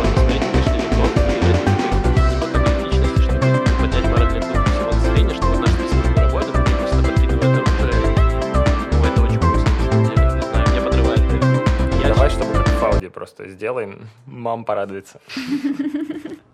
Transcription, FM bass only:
0.04 G1
0.17 A1
0.54 C2
0.92 A1
1.16 G1
1.42 F2
1.67 G2
1.92 G1
2.04 B1
2.17 C2
2.55 B1
2.92 C2
3.29 C2
3.42 C3
3.79 C2
3.92 F1
4.04 G1
4.17 F1
4.54 G1
4.92 A1
5.42 F1
5.67 F2
5.92 C2
6.04 B1
6.17 C2
6.54 B1
6.92 C2
7.29 C2
7.42 C3
7.79 C2
7.92 A1
8.04 G1
8.17 A1
8.54 C2
8.92 D2
9.29 A2
9.41 E2
9.54 A1
9.79 A1
9.92 A2
10.17 C2
10.54 B1
10.92 C2
11.29 C2
11.42 C3
11.79 C2
11.92 F1
12.04 G1
12.17 F1
12.54 G1
12.92 A1

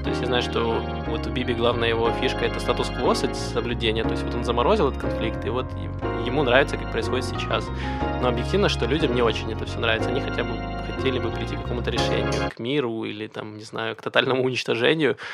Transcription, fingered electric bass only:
0.06 D#2
1.06 C#2
1.39 F1
1.72 G1
2.05 G#1
3.04 G#1
3.38 A#1
3.71 C2
4.04 C#2
5.03 C2
5.36 F1
5.70 F#1
6.02 G#1
7.02 F#1
7.35 A#1
7.68 C2
8.00 C#2
9.00 C2
9.33 F1
9.66 F#1
9.99 G#1
10.99 F#1
11.32 A#1
11.65 C2
11.98 C#2

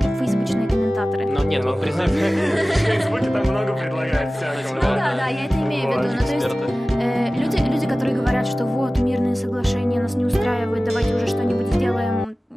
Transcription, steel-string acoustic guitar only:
0.00 C3 G3
0.05 E4
0.27 G3 E4
0.49 G3 E4
0.70 G2 G4
1.38 G2 G3
1.82 D4 A4
2.06 G2 G3
2.50 D4 G4
2.74 A2 E4
2.99 D4
3.19 B2 C4
3.43 C3
4.13 C3
4.82 C3 G3
5.26 G4
5.50 C3 G3
5.95 G3 D4 A#4
6.19 C3 D4 A#4
6.44 D4 A#4
6.68 A#3 G4
6.89 C3 A#3 G4
7.15 A#3 G4
7.32 E3
7.37 A#3 D4
7.57 C3 A#3 D4
7.84 A#3 D4
8.02 E3
8.07 G4
8.27 C3 G3
8.96 G2
9.65 G2 B3
10.09 D4
10.33 G2 A4
10.78 B3
10.90 D4
11.02 G2 B3
11.27 G4
11.47 D4 G4
11.72 G2 F#4
11.98 G4

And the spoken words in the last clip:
фейсбучные комментаторы. Но нет, вот призыв... В Фейсбуке там много предлагают всякого. Ну да, да, я это имею в виду. Ну то есть э, люди, люди, которые говорят, что вот мирные соглашения нас не устраивают, давайте уже что-нибудь сделаем,